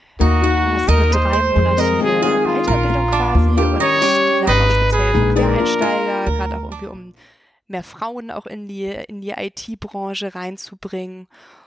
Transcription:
0.19 0.84 D#2 medium
0.19 0.42 D#3 medium
0.19 0.42 A#3 medium
0.19 0.42 D#4 medium
0.19 0.43 D#4 medium
0.19 0.41 F#4 medium
0.19 0.91 F#4 medium
0.42 1.10 A#3 medium
0.42 1.10 D#4 medium
0.42 1.09 F#4 medium
0.42 0.87 F#4 medium
0.88 1.51 D#2 medium
0.88 1.32 D#4 medium
0.88 1.15 A#4 medium
1.10 1.81 C5 medium
1.10 muted nylon-string guitar stroke medium
1.33 1.77 C5 medium
1.55 1.95 F2 medium
1.55 1.77 D#3 soft
1.55 1.77 G#3 soft
1.55 1.76 C4 soft
1.77 1.99 G#3 medium
1.77 1.99 C4 medium
1.77 2.01 A#4 medium
1.77 2.22 D#5 medium
1.99 2.21 C3 medium
1.99 2.22 D#3 medium
1.99 2.22 G#3 medium
1.99 2.22 C4 medium
1.99 2.21 F4 medium
1.99 2.22 G#4 medium
2.22 2.88 D#3 medium
2.22 2.89 G#3 medium
2.22 2.89 C4 medium
2.22 2.89 F4 medium
2.22 2.66 G#4 medium
2.22 2.47 G#4 medium
2.46 3.58 F4 medium
2.68 3.31 A#1 medium
2.68 3.11 A#4 medium
2.89 muted nylon-string guitar stroke medium
3.13 3.56 D4 medium
3.34 3.74 D#2 medium
3.34 3.56 F3 soft
3.34 3.56 A#3 soft
3.34 3.57 D4 soft
3.34 3.56 F4 medium
3.57 3.79 A#3 soft
3.57 3.79 D4 medium
3.57 3.79 F4 medium
3.57 3.79 G4 medium
3.79 4.01 D#3 medium
3.79 4.01 G3 medium
3.79 4.01 C#4 medium
3.79 4.02 D#4 medium
3.79 4.00 G4 medium
3.79 4.43 C#5 loud
4.01 4.69 G3 medium
4.01 4.69 C#4 medium
4.01 4.68 G4 medium
4.01 4.46 G4 medium
4.47 5.10 G#1 medium
4.47 4.91 D#4 medium
4.47 4.89 B4 medium
4.69 muted nylon-string guitar stroke medium
4.93 5.34 G#4 medium
4.93 5.36 B4 medium
5.13 5.54 A#1 medium
5.13 5.35 G#3 soft
5.13 5.35 B3 soft
5.13 5.35 D#4 soft
5.13 5.35 G#4 medium
5.36 5.58 G#3 medium
5.36 5.58 B3 medium
5.36 5.58 D#4 medium
5.36 5.58 G#4 medium
5.36 6.68 A#4 medium
5.36 5.80 D5 medium
5.59 5.80 F3 medium
5.59 5.81 A#3 medium
5.59 5.81 D4 medium
5.59 5.80 F4 medium
5.81 6.49 A#3 soft
5.81 6.48 D4 medium
5.81 6.48 F4 medium
5.81 6.25 F4 medium
6.26 6.90 D2 medium
6.26 6.70 A#4 medium
6.50 muted nylon-string guitar stroke medium
6.72 7.15 D4 medium
6.93 7.33 A#1 medium
6.93 7.15 F3 medium
6.93 7.16 A#3 soft
6.93 7.16 D4 soft
6.93 7.16 F4 soft
7.17 7.39 A#3 soft
7.17 7.38 D4 medium
7.17 7.38 F4 medium

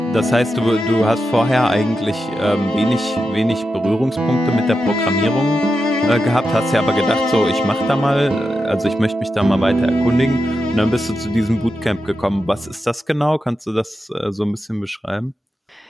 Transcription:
0.00 0.21 E3 medium
0.00 0.63 B3 medium
0.22 0.57 G#3 medium
0.22 0.58 E4 medium
0.61 0.95 G#3 medium
0.61 0.96 E4 medium
0.61 1.01 E4 medium
0.99 1.33 G#3 medium
0.99 2.11 D4 medium
0.99 1.33 E4 medium
1.36 1.70 G#3 soft
1.36 1.70 E4 medium
1.73 2.05 G#3 medium
1.73 2.05 E4 medium
2.09 2.43 E3 medium
2.09 3.84 C4 medium
2.43 2.75 A3 medium
2.43 2.75 E4 medium
2.81 3.12 A3 medium
2.81 3.12 E4 medium
3.16 3.47 A3 medium
3.16 3.47 E4 medium
3.50 3.80 A3 medium
3.50 3.80 E4 medium
3.84 4.13 A3 medium
3.84 4.14 E4 medium
4.17 4.50 E3 medium
4.17 4.88 B3 loud
4.52 4.84 G#3 medium
4.52 4.84 E4 medium
4.86 5.20 G#3 medium
4.86 5.26 E4 loud
4.86 5.20 E4 medium
5.22 5.58 G#3 medium
5.22 6.44 D4 loud
5.22 5.58 E4 medium
5.63 6.00 G#3 medium
5.63 6.00 E4 medium
6.02 6.42 G#3 medium
6.02 6.42 E4 medium
6.45 6.87 E3 loud
6.45 8.80 C4 loud
6.87 7.29 A3 medium
6.87 7.29 E4 medium
7.32 7.75 A3 medium
7.32 7.75 E4 medium
7.80 8.26 A3 medium
7.80 8.26 E4 medium
8.30 8.81 A3 medium
8.30 8.81 E4 medium
8.85 9.36 A3 medium
8.85 9.36 E4 medium
9.39 12.68 E2 medium
9.39 12.69 B2 medium
9.39 12.69 G3 medium
9.39 12.70 B3 medium
9.39 12.67 E4 medium
9.39 12.70 E4 medium
9.39 12.70 G4 medium

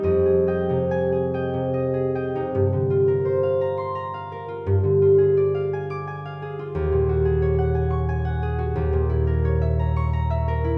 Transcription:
0.00 2.56 F2 medium
0.00 3.71 G3 medium
0.00 0.69 D#4 medium
0.00 1.09 G4 medium
0.00 0.46 D#5 medium
0.00 0.47 G5 medium
0.26 1.11 G#4 medium
0.47 1.33 D#5 soft
0.47 1.33 G5 medium
0.69 1.52 C3 soft
0.69 2.34 D#4 soft
0.91 2.56 G#5 medium
1.12 1.93 G#4 soft
1.34 1.72 D#5 medium
1.34 2.14 G5 medium
1.54 2.34 C3 soft
1.74 2.14 D#5 medium
1.94 2.56 G#4 soft
2.15 2.57 D#5 soft
2.15 4.69 G5 medium
2.35 2.57 C3 medium
2.35 2.57 D#4 soft
2.55 4.65 G2 medium
2.73 4.69 D3 medium
2.90 4.47 F4 medium
3.08 4.31 A#4 soft
3.25 6.77 C5 medium
3.43 4.13 F5 medium
3.61 3.94 A#5 medium
3.77 6.77 C6 medium
3.95 4.69 A#5 medium
4.14 5.53 F5 medium
4.32 4.69 A#4 medium
4.48 5.01 F4 medium
4.67 6.77 G2 medium
4.84 6.77 D3 soft
5.02 6.58 F4 soft
5.18 6.41 G#4 soft
5.37 6.77 D5 medium
5.55 6.24 F5 medium
5.73 6.06 G#5 medium
5.90 6.77 D6 medium
6.08 7.73 G#5 medium
6.25 8.79 F5 medium
6.42 7.24 G#4 medium
6.59 8.79 F4 medium
6.75 8.74 D#2 medium
6.92 8.78 A#2 medium
7.09 8.57 F#4 medium
7.25 8.41 G#4 medium
7.42 9.44 C#5 medium
7.59 8.24 F#5 medium
7.75 8.08 G#5 medium
7.90 9.95 C#6 medium
8.09 10.78 G#5 medium
8.25 8.78 F#5 medium
8.43 10.78 G#4 medium
8.58 8.78 F#4 medium
8.76 10.78 D#2 medium
8.93 10.78 A#2 medium
9.10 10.63 E4 medium
9.27 10.47 A#4 medium
9.45 10.78 C#5 medium
9.62 10.29 E5 medium
9.79 10.12 A#5 medium
9.96 10.78 C#6 medium
10.13 10.78 A#5 medium
10.30 10.78 E5 medium
10.48 10.78 A#4 medium
10.64 10.78 E4 medium

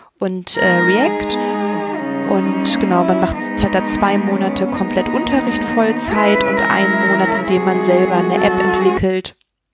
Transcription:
0.57 1.74 G#2 soft
0.57 0.83 B2 soft
0.57 2.00 D#4 soft
0.57 1.05 A#4 medium
0.81 1.07 D#3 soft
1.03 1.30 G#3 soft
1.03 1.98 G#4 soft
1.29 1.54 B3 soft
1.52 1.76 G#3 soft
1.75 1.98 D#3 soft
1.96 3.15 G2 soft
1.96 2.22 C#3 soft
1.96 3.38 C#4 soft
1.96 2.93 D#4 soft
2.21 2.46 D#3 soft
2.45 2.70 G3 soft
2.69 2.94 A#3 soft
2.91 3.17 G3 soft
2.91 3.36 E4 medium
3.15 3.38 D#3 soft
3.36 4.52 G#2 soft
3.36 3.64 G#2 soft
3.36 6.08 B3 soft
3.36 4.31 D#4 soft
3.62 3.87 B2 soft
3.85 4.09 D#3 soft
4.08 4.32 G#3 soft
4.30 4.54 D#3 soft
4.30 4.76 C#4 soft
4.53 4.77 B2 soft
4.74 5.89 D#2 soft
4.74 5.00 G#2 soft
4.74 6.13 D#4 soft
4.99 5.23 B2 soft
5.22 5.46 D#3 soft
5.44 5.69 G#3 soft
5.67 5.91 D#3 soft
5.89 6.11 B2 soft
6.12 7.24 C#2 soft
6.12 6.36 G#2 soft
6.12 7.49 E4 soft
6.12 6.58 B4 medium
6.35 6.59 C#3 soft
6.56 6.82 E3 soft
6.56 7.45 A#4 soft
6.80 7.04 G#3 soft
7.02 7.26 E3 soft
7.25 7.47 C#3 soft
7.46 8.58 C2 soft
7.46 7.71 C3 soft
7.46 8.98 F#4 soft
7.46 8.38 G#4 soft
7.70 7.94 D#3 soft
7.92 8.15 F#3 soft
8.14 8.38 G#3 soft
8.36 8.59 F#3 soft
8.36 8.82 A4 medium
8.58 8.80 D#3 soft
8.80 8.98 C#2 soft
8.80 8.98 G#2 soft
8.80 8.98 G#4 medium

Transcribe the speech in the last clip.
und äh, React. Und genau, man macht halt da zwei Monate komplett Unterricht Vollzeit und einen Monat, in dem man selber eine App entwickelt.